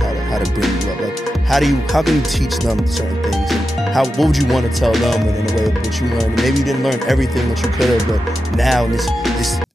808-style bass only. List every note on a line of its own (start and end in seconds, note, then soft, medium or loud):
0.00 0.89 A#1 loud
1.35 2.24 A#1 loud
2.25 2.44 F1 loud
2.43 2.59 D#2 loud
2.61 2.77 G#1 medium
2.79 3.77 D#2 loud
3.78 3.95 G2 medium
4.22 5.11 D#2 loud
5.12 5.50 G2 medium
5.48 5.65 D#2 loud
5.66 6.64 D#2 loud
7.10 7.99 D#2 loud
8.00 8.08 D#2 loud
8.09 8.53 D#2 medium
8.54 9.52 A#1 loud
9.53 9.64 D#2 medium